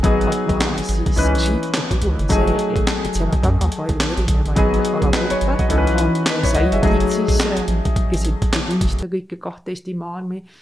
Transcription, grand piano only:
0.03 1.14 F#3 medium
0.03 1.15 B3 medium
0.03 1.15 D#4 medium
0.03 1.16 G#4 medium
1.16 2.28 E3 medium
1.16 2.28 C#4 medium
1.16 2.28 D#4 medium
1.16 2.29 B4 medium
2.29 4.52 F#3 medium
2.29 4.53 A3 medium
2.29 4.53 D#4 medium
2.29 4.53 G#4 medium
4.56 5.67 F#3 medium
4.56 5.68 B3 medium
4.56 5.12 D#4 medium
4.56 5.13 G#4 medium
5.13 5.30 D#4 medium
5.13 5.30 B4 medium
5.31 5.58 C#5 medium
5.59 5.86 F#4 medium
5.59 5.86 D#5 medium
5.69 6.80 E3 medium
5.69 6.81 C#4 medium
5.69 6.25 D#4 medium
5.69 5.78 A4 medium
5.78 6.25 B4 medium
6.27 6.43 D#4 medium
6.27 6.43 B4 medium
6.44 6.55 E4 medium
6.44 6.55 C#5 medium
6.55 6.72 F#4 medium
6.55 6.71 D#5 medium
6.72 6.83 G#4 medium
6.72 6.99 E5 medium
6.82 9.03 F#3 medium
6.82 9.03 A3 medium
6.82 9.03 D#4 medium
6.82 9.03 G#4 medium

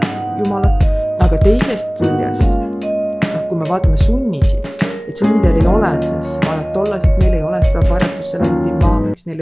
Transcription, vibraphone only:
0.03 0.66 F#5 loud
0.64 0.80 F5 loud
0.82 2.05 D#5 loud
2.02 2.43 F#5 loud
2.42 2.60 F5 medium
2.83 3.64 D#5 loud
3.62 4.85 C#5 medium
4.82 5.40 A#4 medium
5.45 5.62 B4 medium
5.63 6.20 D#5 medium
6.25 6.42 C#5 medium
6.43 7.06 D#5 medium
7.05 7.13 C#5 medium
7.23 7.63 D#5 medium
7.63 8.86 C#5 loud
8.84 9.14 B4 medium

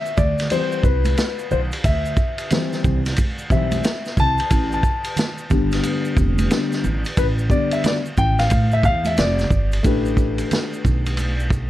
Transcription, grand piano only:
0.00 0.18 E5 medium
0.17 0.48 D5 medium
0.51 0.81 E3 medium
0.51 0.81 G3 soft
0.51 0.81 C4 medium
0.51 0.86 C5 loud
0.84 1.47 B4 medium
1.52 1.59 C5 medium
1.85 2.81 E5 medium
2.51 2.99 E3 medium
2.51 2.99 G3 soft
2.51 2.99 C4 medium
3.51 3.81 E3 medium
3.51 3.81 G3 soft
3.51 3.81 C4 medium
3.51 4.14 E5 medium
4.20 4.69 A5 loud
4.74 5.69 A5 medium
5.51 6.49 D3 medium
5.51 6.50 G3 medium
5.51 6.50 B3 medium
6.51 6.81 D3 medium
6.51 6.81 G3 soft
6.51 6.81 B3 medium
7.18 7.26 B4 loud
7.49 7.98 D3 medium
7.49 7.98 G3 soft
7.49 7.99 B3 medium
7.49 7.73 D5 medium
7.73 7.84 E5 medium
7.86 7.93 D5 medium
8.18 8.40 G5 loud
8.39 8.73 F5 medium
8.73 8.85 E5 loud
8.85 9.07 F5 loud
9.07 9.19 E5 medium
9.19 9.81 D5 medium
9.83 11.69 A3 medium
9.83 11.69 D4 medium
9.83 11.69 G4 medium
9.83 11.69 B4 medium

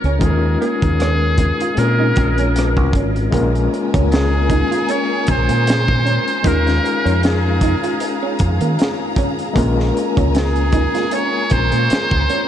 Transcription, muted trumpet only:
0.22 0.58 G#4 medium
0.61 1.80 G#4 medium
1.78 2.94 A#4 medium
4.13 4.93 G#4 medium
4.91 5.29 C#5 medium
5.30 6.49 C5 loud
6.47 7.23 A#4 medium
7.25 8.36 G#4 medium
10.37 11.15 G#4 medium
11.14 11.54 C#5 loud
11.52 12.48 C5 loud

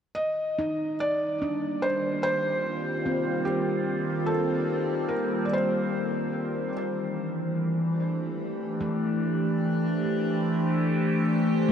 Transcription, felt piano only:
0.15 0.95 D#5 medium
1.00 1.85 D5 medium
1.82 2.22 C5 medium
2.23 3.43 C5 medium
3.45 4.31 G4 medium
4.26 5.13 A4 medium
5.09 5.45 A#4 medium
5.45 5.52 D5 soft
5.53 6.72 C5 medium

